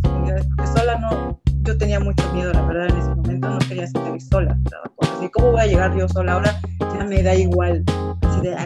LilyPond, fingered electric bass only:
\new Staff \with { instrumentName = "Fingered electric bass" } { \clef bass \time 4/4 \key f \minor \tempo 4 = 84 des,4.~ des,16 r16 des,4. des,16 r16 | c,8 c4. c,8 r4 c,8 | f,4.~ f,16 r16 f,4. f,16 r16 | }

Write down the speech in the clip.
comunidades, porque sola no, yo tenía mucho miedo, la verdad, en ese momento no quería salir sola, cosas así, ¿cómo voy a llegar yo sola? Ahora ya me da igual, así de, ah,